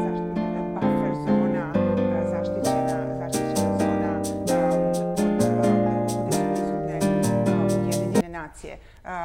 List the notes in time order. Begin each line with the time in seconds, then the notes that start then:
Already playing: F3 A3 D4 F4
0.36 A3 D4 F4
0.81 D3 G#3 C4 F4
1.27 G#3 C4 F4
1.74 G2 F3 B3 D4
1.97 F3 B3 D4
2.62 C3 A#3 C4 D#4 A#4 D5, shaker
2.66 G4 D#5 G5
2.88 shaker
3.33 A#3 D#4 G4, shaker
3.56 G2, shaker
3.79 A#3 D#4 G4, shaker
4.24 shaker
4.45 F3 C4 D#4 G#4 C5, shaker
4.49 G#4 D#5 G5
4.71 shaker
4.94 shaker
5.17 G#3 D4 F4, shaker
5.37 A#2 A#3 G#4 C5, shaker
5.42 D5 F5
5.63 G#3 D4 F4 F5, shaker
5.86 G#5
6.09 shaker
6.28 D#3 G3 D4 G4 A#4, shaker
6.33 F4 D5 F5
6.56 shaker
7.01 G3 D4 F4, shaker
7.23 A#2, shaker
7.46 G3 D4 F4, shaker
7.69 shaker
7.92 shaker
8.12 G#3 C4 F#4 A#4 C5, shaker
8.18 D#5